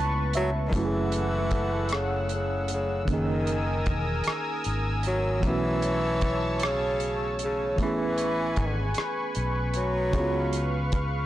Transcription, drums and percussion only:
0.33 closed hi-hat
0.73 kick, closed hi-hat
1.12 closed hi-hat
1.51 kick, closed hi-hat
1.89 cross-stick, closed hi-hat
2.29 closed hi-hat
2.68 closed hi-hat
3.08 kick, closed hi-hat
3.47 closed hi-hat
3.86 kick, closed hi-hat
4.24 cross-stick, closed hi-hat
4.64 closed hi-hat
5.03 closed hi-hat
5.43 kick, closed hi-hat
5.82 closed hi-hat
6.21 kick, closed hi-hat
6.60 cross-stick, closed hi-hat
7.00 closed hi-hat
7.39 closed hi-hat
7.78 kick, closed hi-hat
8.18 closed hi-hat
8.56 kick, closed hi-hat
8.94 cross-stick, closed hi-hat
9.35 closed hi-hat
9.74 closed hi-hat
10.13 kick, closed hi-hat
10.53 closed hi-hat
10.92 kick, closed hi-hat

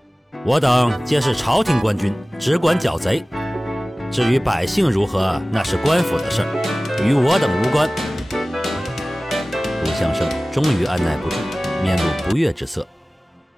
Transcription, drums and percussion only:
5.64 kick, ride
5.86 snare, ride
5.97 hi-hat pedal
6.19 ride
6.30 kick, ride
6.64 snare, hi-hat pedal, ride
6.85 ride
6.98 kick, ride
7.31 snare, hi-hat pedal, ride
7.64 kick, ride
7.85 ride
7.97 snare, hi-hat pedal, ride
8.18 kick, ride
8.30 kick, ride
8.64 snare, hi-hat pedal, ride
8.85 ride
8.98 kick, ride
9.31 snare, hi-hat pedal, ride
9.52 ride
9.64 kick, ride
9.85 snare, ride
9.98 hi-hat pedal
10.19 snare
10.31 kick, ride
10.64 snare, hi-hat pedal, ride
10.85 ride
10.97 kick, ride
11.31 snare, hi-hat pedal, ride
11.52 ride
11.64 kick, ride
11.97 snare, hi-hat pedal, ride
12.19 ride

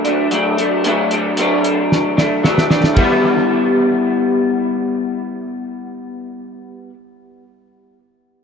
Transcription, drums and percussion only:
0.05 closed hi-hat
0.31 closed hi-hat
0.58 closed hi-hat
0.84 closed hi-hat
1.11 closed hi-hat
1.37 closed hi-hat
1.64 closed hi-hat
1.92 snare
2.18 snare
2.44 snare
2.58 snare
2.70 snare
2.84 snare
2.97 kick, ride

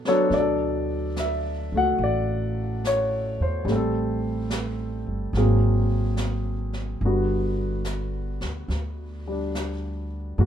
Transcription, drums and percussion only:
0.05 snare
0.31 brush sweep, snare
1.16 snare, hi-hat pedal
2.00 brush sweep
2.84 snare, hi-hat pedal
3.68 brush sweep, snare
4.50 snare, hi-hat pedal
5.34 brush sweep, snare
6.17 snare, hi-hat pedal
6.73 snare
7.01 brush sweep
7.85 snare, hi-hat pedal
8.41 snare
8.70 brush sweep, snare
9.55 snare, hi-hat pedal
10.38 brush sweep

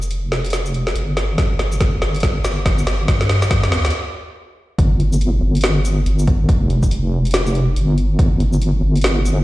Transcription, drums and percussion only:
0.02 shaker
0.11 closed hi-hat
0.32 snare
0.45 closed hi-hat
0.46 closed hi-hat
0.50 snare, closed hi-hat
0.53 closed hi-hat, shaker
0.66 shaker
0.74 closed hi-hat
0.87 snare
0.96 closed hi-hat
1.17 snare, closed hi-hat
1.38 kick, snare, closed hi-hat
1.59 snare, closed hi-hat
1.72 shaker
1.81 kick, snare, closed hi-hat
2.02 snare
2.15 closed hi-hat
2.20 kick, snare, closed hi-hat
2.23 closed hi-hat
2.44 snare, closed hi-hat, shaker
2.66 kick, snare, closed hi-hat
2.78 shaker
2.87 snare, closed hi-hat
3.08 kick, snare, closed hi-hat
3.21 snare
3.29 snare, closed hi-hat
3.42 snare, shaker
3.51 kick, snare, closed hi-hat
3.63 snare
3.72 snare
3.85 snare, closed hi-hat
3.86 closed hi-hat
3.90 closed hi-hat
4.79 kick, closed hi-hat
5.00 closed hi-hat
5.13 shaker
5.21 closed hi-hat
5.55 closed hi-hat
5.57 closed hi-hat
5.61 snare, closed hi-hat
5.64 closed hi-hat
5.85 closed hi-hat, shaker
6.06 closed hi-hat
6.19 shaker
6.27 kick, closed hi-hat
6.49 kick, closed hi-hat
6.70 closed hi-hat
6.83 kick, shaker
6.91 closed hi-hat
7.25 closed hi-hat
7.31 snare, closed hi-hat
7.34 closed hi-hat, shaker
7.47 shaker
7.55 closed hi-hat
7.76 closed hi-hat
7.98 closed hi-hat
8.19 kick, closed hi-hat
8.40 closed hi-hat
8.53 shaker
8.62 closed hi-hat
8.96 closed hi-hat
8.97 closed hi-hat
9.01 snare, closed hi-hat
9.04 closed hi-hat
9.25 closed hi-hat, shaker

